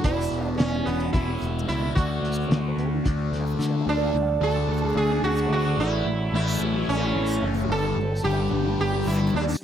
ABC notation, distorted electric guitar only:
X:1
M:7/8
L:1/16
Q:1/4=110
K:Dlyd
V:1 name="Distorted electric guitar" clef=bass
[E,,B,,E,]8 [E,,B,,E,]6 | [D,A,D]8 [D,A,D]6 | [D,A,D]4 [D,A,D] [A,D] [D,A,D] [A,D]2 [A,D] [D,A,D]2 [D,A,D] [A,D] | [A,,E,A,]4 [A,,E,A,] [E,A,] [A,,E,A,] [E,A,]2 [E,A,] [A,,E,A,]2 [A,,E,A,] [E,A,] |
[=G,,D,=G,]4 [G,,D,G,] [D,G,] [G,,D,G,] [D,G,]2 [D,G,] [G,,D,G,]2 [G,,D,G,] [D,G,] |]